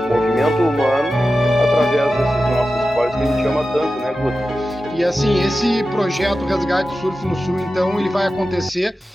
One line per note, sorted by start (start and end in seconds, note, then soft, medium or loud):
0.00 0.25 A3 medium
0.00 0.42 C#4 medium
0.00 0.60 F#4 medium
0.00 0.77 A4 medium
0.09 0.38 A1 medium
0.09 0.38 A2 medium
0.09 1.13 A2 medium
0.09 0.78 C#4 medium
0.09 0.80 A4 medium
0.09 0.77 A4 medium
0.09 0.77 F#5 medium
0.09 0.77 A5 medium
0.09 0.78 A5 medium
0.27 1.13 A3 medium
0.44 1.13 C#4 medium
0.44 0.52 C#4 medium
0.44 0.52 A4 medium
0.44 0.52 F#5 medium
0.44 0.52 C#6 medium
0.61 0.94 F#4 medium
0.78 0.86 C#4 medium
0.78 1.11 C#4 medium
0.78 1.12 A4 medium
0.78 0.86 A4 medium
0.78 1.12 C#5 medium
0.78 1.11 C#5 medium
0.78 0.87 F#5 medium
0.78 1.11 F#5 medium
0.78 1.11 A5 medium
0.78 0.86 C#6 medium
0.78 1.11 C#6 medium
0.95 1.12 F#4 medium
1.11 1.39 B1 medium
1.11 2.11 B2 medium
1.11 1.39 B2 medium
1.11 3.09 G#3 medium
1.11 2.14 D5 loud
1.11 2.10 D5 medium
1.11 3.09 G#5 medium
1.11 2.12 D6 loud
1.27 2.27 G#3 soft
1.44 1.78 B3 soft
1.44 1.53 B3 medium
1.44 1.53 G#4 medium
1.44 1.52 G#5 medium
1.62 1.95 G#4 soft
1.79 2.45 B3 medium
1.79 1.87 B3 medium
1.79 1.87 G#4 medium
1.79 1.87 G#5 medium
1.96 2.62 G#4 medium
2.12 2.40 B1 medium
2.12 2.40 B2 medium
2.12 3.14 B2 medium
2.12 3.13 E5 medium
2.12 3.12 E5 loud
2.12 3.13 E6 medium
2.28 5.18 G#3 soft
2.45 2.53 B3 medium
2.45 2.79 B3 soft
2.45 2.53 G#4 medium
2.45 2.54 G#5 medium
2.63 2.96 G#4 soft
2.80 2.88 B3 medium
2.80 3.14 B3 soft
2.80 2.88 G#4 medium
2.80 2.88 G#5 medium
2.97 3.81 G#4 soft
3.12 3.41 C2 medium
3.12 3.41 C3 medium
3.12 4.14 C3 medium
3.12 5.12 G#3 medium
3.12 4.16 D#5 medium
3.12 3.97 D#5 medium
3.12 5.12 F#5 medium
3.12 4.93 G#5 medium
3.12 4.15 D#6 medium
3.29 4.30 C4 soft
3.46 4.47 D#4 soft
3.46 3.55 D#4 medium
3.46 3.55 G#4 soft
3.46 3.54 F#5 medium
3.46 3.54 G#5 medium
3.64 3.98 F#4 soft
3.82 3.90 D#4 medium
3.82 4.82 G#4 soft
3.82 3.90 G#4 soft
3.82 3.90 F#5 soft
3.82 3.90 G#5 soft
3.99 4.64 F#4 soft
4.14 4.42 C2 medium
4.14 5.18 C3 medium
4.14 4.42 C3 medium
4.14 4.47 C5 medium
4.14 4.48 C6 medium
4.48 5.17 D#4 soft
4.48 4.56 D#4 soft
4.48 4.83 G#4 medium
4.48 4.82 G#4 medium
4.48 4.56 G#4 soft
4.48 4.56 F#5 soft
4.48 4.56 G#5 soft
4.48 4.82 G#5 medium
4.66 4.99 F#4 soft
4.83 4.91 D#4 soft
4.83 5.18 G#4 soft
4.83 4.91 G#4 soft
4.83 4.91 F#5 soft
4.83 4.91 G#5 soft
5.00 5.67 F#4 soft
5.16 5.44 C#2 medium
5.16 6.18 C#3 medium
5.16 5.64 C#3 medium
5.16 5.45 C#3 soft
5.16 6.21 F#3 soft
5.16 5.81 G#4 medium
5.16 5.88 G#4 medium
5.16 6.21 F#5 soft
5.16 5.81 G#5 medium
5.16 6.21 A5 soft
5.33 6.20 A3 soft
5.50 6.52 C#4 soft
5.50 5.59 C#4 soft
5.50 5.59 F#4 soft
5.50 5.58 F#5 soft
5.50 5.58 A5 soft
5.68 6.01 F#4 soft
5.85 5.94 C#4 soft
5.85 6.18 F#4 soft
5.85 5.94 F#4 soft
5.85 6.20 F#4 medium
5.85 6.20 A4 soft
5.85 6.18 F#5 soft
5.85 5.94 F#5 soft
5.85 5.93 A5 soft
6.02 6.20 F#4 soft
6.18 6.48 C#2 medium
6.18 6.68 C#3 medium
6.18 7.26 C#3 medium
6.18 6.48 C#3 soft
6.18 7.08 F3 soft
6.18 6.91 C#4 medium
6.18 6.90 C#4 medium
6.18 6.89 C#5 medium
6.18 7.26 G#5 soft
6.18 7.24 B5 soft
6.36 7.26 G#3 soft
6.53 7.59 C#4 soft
6.53 6.62 C#4 soft
6.53 6.62 F4 soft
6.53 6.62 G#5 soft
6.53 6.62 B5 soft
6.72 7.06 F4 soft
6.89 6.98 C#4 soft
6.89 6.98 F4 soft
6.89 7.24 F4 soft
6.89 7.24 F4 medium
6.89 7.26 B4 soft
6.89 7.23 F5 medium
6.89 6.98 G#5 soft
6.89 6.98 B5 soft
7.08 7.26 F4 soft
7.24 7.54 F#1 soft
7.24 7.75 F#2 medium
7.24 8.31 F#2 soft
7.24 7.54 F#2 soft
7.24 8.69 F#3 soft
7.24 8.69 F#4 medium
7.24 8.69 F#5 soft
7.24 8.69 A5 soft
7.42 8.48 C#3 soft
7.60 8.66 C#4 soft
7.60 7.69 C#4 soft
7.60 7.69 F#4 soft
7.60 8.28 B5 medium
7.79 8.14 F#4 soft
7.98 8.06 C#4 soft
7.98 8.06 F#4 soft
8.16 8.69 F#4 soft
8.32 8.61 F#1 soft
8.32 8.69 F#2 soft
8.32 8.61 F#2 soft
8.32 8.67 A5 soft
8.49 8.69 C#3 soft